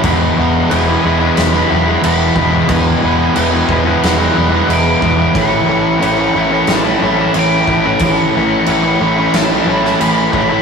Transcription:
<<
  \new Staff \with { instrumentName = "Lead electric guitar" } { \time 4/4 \key a \major \tempo 4 = 90 r4 gis''4 b''4 b''4 | gis''4 gis''4 fis''4 d'''4 | cis'''4 cis'''8 cis'''8 a''4 d'''4 | cis'''4 cis'''8 cis'''8 a''4 b''4 | }
  \new Staff \with { instrumentName = "Overdriven electric guitar" } { \time 4/4 \key a \major <e, b, e gis b e'>8 <e gis b e'>8 <e, b, e gis b e'>16 <e gis b e'>16 <e gis b e'>16 <e gis b e'>8 <e gis b e'>16 <e gis b e'>16 <e gis b e'>16 <e, b, e gis b e'>8 <e gis b e'>16 <e gis b e'>16 | <e, b, e gis b e'>8 <e gis b e'>8 <e, b, e gis b e'>16 <e gis b e'>16 <e gis b e'>16 <e gis b e'>8 <e gis b e'>16 <e gis b e'>16 <e gis b e'>16 <e, b, e gis b e'>8 <e gis b e'>16 <e gis b e'>16 | <a, e a cis' e'>8 <e a cis' e'>8 <a, e a cis' e'>16 <a cis' e'>16 <e a cis' e'>16 <a cis' e'>8 <a cis' e'>16 <e a cis' e'>16 <a cis' e'>16 <a, e a cis' e'>8 <e a cis' e'>16 <a cis' e'>16 | <a, e a cis' e'>8 <e a cis' e'>8 <a, e a cis' e'>16 <a cis' e'>16 <e a cis' e'>16 <a cis' e'>8 <a cis' e'>16 <e a cis' e'>16 <a cis' e'>16 <a, e a cis' e'>8 <e a cis' e'>16 <a cis' e'>16 | }
  \new Staff \with { instrumentName = "Fingered electric bass" } { \clef bass \time 4/4 \key a \major e,,8 e,,8 e,,8 e,,8 e,,8 e,,8 e,,8 e,,8 | e,,8 e,,8 e,,8 e,,8 e,,8 e,,8 e,,8 e,,8 | a,,8 a,,8 a,,8 a,,8 a,,8 a,,8 a,,8 a,,8 | a,,8 a,,8 a,,8 a,,8 a,,8 a,,8 a,,8 a,,8 | }
  \new DrumStaff \with { instrumentName = "Drums" } \drummode { \time 4/4 <cymc bd>4 cymc4 <cymc sn>4 cymc8 bd8 | <cymc bd>4 cymc8 bd8 <cymc sn>4 cymc8 bd8 | <cymc bd>4 cymc4 <cymc sn>4 cymc8 bd8 | <cymc bd>4 cymc4 <cymc sn>8. sn16 cymc8 bd8 | }
>>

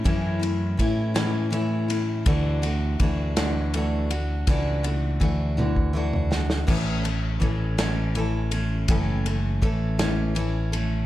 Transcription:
<<
  \new Staff \with { instrumentName = "Steel-string acoustic guitar" } { \time 6/8 \key a \major \tempo 4. = 54 <a, e a cis' e'>8 <a cis' e'>8 <e a cis' e'>8 <a, e a cis' e'>8 <e a cis' e'>8 <a cis' e'>8 | <d e a d' fis'>8 <a d' fis'>8 <e a d' fis'>8 <d e a d' fis'>8 <e a d' fis'>8 <a d' fis'>8 | <e a d' fis'>8 <a d' fis'>8 <e a d' fis'>8 <d e a d' fis'>8 <e a d' fis'>8 <a d' fis'>8 | <a, e a cis' a'>8 <a cis' a'>8 <e a cis' a'>8 <a, e a cis' a'>8 <e a cis' a'>8 <a cis' a'>8 |
<a, e a cis' a'>8 <a cis' a'>8 <e a cis' a'>8 <a, e a cis' a'>8 <e a cis' a'>8 <a cis' a'>8 | }
  \new Staff \with { instrumentName = "Fingered electric bass" } { \clef bass \time 6/8 \key a \major fis,4 a,2 | d,4 d,2 | cis,4 d,2 | a,,4 a,,2 |
fis,,4 a,,2 | }
  \new DrumStaff \with { instrumentName = "Drums" } \drummode { \time 6/8 <bd cymr>8 cymr8 <bd cymr>8 <cymr sn>8 cymr8 cymr8 | <bd cymr>8 cymr8 <bd cymr>8 <cymr sn>8 cymr8 cymr8 | <bd cymr>8 cymr8 <bd cymr>8 tommh16 bd8 toml16 sn16 sn16 | <cymc bd>8 cymr8 <bd cymr>8 <cymr sn>8 cymr8 cymr8 |
<bd cymr>8 cymr8 <bd cymr>8 <cymr sn>8 cymr8 cymr8 | }
>>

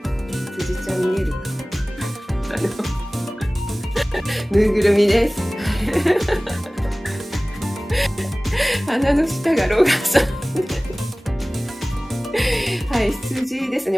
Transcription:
<<
  \new Staff \with { instrumentName = "Clean electric guitar" } { \time 4/4 \key bes \lydian \tempo 4 = 107 r4 c'16 c'16 r16 e'16 bes16 c''16 r16 c'16 r16 c'16 c''16 r16 | r4 bes'16 bes'16 r16 d''16 a'16 bes''16 r16 bes'16 r16 bes'16 c''16 r16 | r4 f'16 f'16 r16 a'16 e'16 f''16 r16 f'16 r16 f'16 g'16 r16 | r4 g'16 g'16 r16 bes'16 f'16 g''16 r16 g'16 r16 g'16 a'16 r16 |
r4 c'16 c'16 r16 e'16 bes16 c''16 r16 c'16 r16 c'16 c''16 r16 | r4 bes'16 bes'16 r16 d''16 a'16 bes''16 r16 bes'16 r16 bes'16 c''16 r16 | }
  \new Staff \with { instrumentName = "Grand piano" } { \time 4/4 \key bes \lydian <g c' d' f' bes'>4. <f g c' d' bes'>2 r8 | <bes c' d' f' g'>4. <bes c' d' f'>2~ <bes c' d' f'>8 | <g c' e' f' a'>4. <f g c' a'>2~ <f g c' a'>8 | <g bes d' f' g'>4. <g bes d' f' a''>2~ <g bes d' f' a''>8 |
<g c' d' f' bes'>4. <f g c' d' bes'>2 r8 | <bes c' d' f' g'>4. <bes c' d' f'>2~ <bes c' d' f'>8 | }
  \new Staff \with { instrumentName = "Synth arpeggio sound" } { \clef bass \time 4/4 \key bes \lydian f16 g16 bes16 c'16 f16 g16 bes16 c'16 f16 g16 bes16 c'16 f16 g16 a16 bes16 | d16 f16 a16 bes16 d16 f16 a16 bes16 d16 f16 a16 a16 d16 d16 d'16 d'16 | e16 f16 a16 c'16 e16 e16 a16 c'16 e16 f16 a16 c'16 e16 e16 a16 c'16 | d16 f16 g16 a16 d16 d16 g16 a16 d16 f16 g16 a16 d16 d16 g16 a16 |
f16 g16 bes16 c'16 f16 f16 bes16 c'16 f16 g16 bes16 c'16 f16 f16 a16 bes16 | d16 f16 a16 bes16 d16 d16 a16 bes16 d16 f16 f'16 f16 f16 f'16 a16 a16 | }
  \new Staff \with { instrumentName = "Fingered electric bass" } { \clef bass \time 4/4 \key bes \lydian c,8 c8 c,8 c8 c,8 c8 c,8 bes,8 | bes,,8 bes,8 bes,,8 bes,8 bes,,8 bes,8 bes,,8 bes,8 | f,,8 f,8 f,,8 f,8 f,,8 f,8 f,,8 f,8 | g,,8 g,8 g,,8 g,8 g,,8 g,8 g,,8 g,8 |
c,8 c8 c,8 c8 c,8 c8 c,8 bes,8 | bes,,8 bes,8 bes,,8 bes,8 bes,,8 bes,8 bes,,8 bes,8 | }
  \new DrumStaff \with { instrumentName = "Drums" } \drummode { \time 4/4 <hh bd ss>16 hh16 hho16 <hh ss>16 <hh bd sn>16 hh16 hho16 hh16 <hh bd>16 hh16 <hho ss>16 hh16 <hh bd sn>16 hh16 hho16 hh16 | <hh bd ss>16 <hh sn>16 hho16 <hho ss>16 <hh bd sn>16 hh16 hho16 hh16 <hh bd>16 hho16 hho16 <hh bd>16 <hh bd sn>16 <hh ss>16 hho16 hh16 | <hh bd ss>16 hh16 hho16 <hh ss>16 <hh bd sn>16 hh16 hho16 hh16 <hh bd>16 hh16 <hho ss>16 hh16 <hh bd sn>16 hh16 hho16 hh16 | <hh bd ss>16 <hh sn>16 hho16 <hho ss>16 <hh bd sn>16 hh16 hho16 hh16 <hh bd>16 hho16 hho16 <hh bd>16 <hh bd sn>16 <hh ss>16 hho16 hh16 |
<hh bd ss>16 hh16 hho16 <hh ss>16 <hh bd sn>16 hh16 hho16 hh16 <hh bd>16 hh16 <hho ss>16 hh16 <hh bd sn>16 hh16 hho16 hh16 | <hh bd ss>16 <hh sn>16 hho16 <hho ss>16 <hh bd sn>16 hh16 hho16 hh16 <hh bd>16 hho16 hho16 <hh bd>16 <hc hh bd sn>16 hh16 hho16 <hc hh>16 | }
>>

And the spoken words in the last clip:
羊ちゃん見えるかあの、ぬいぐるみです。鼻の下がロガさん。はい、羊ですね。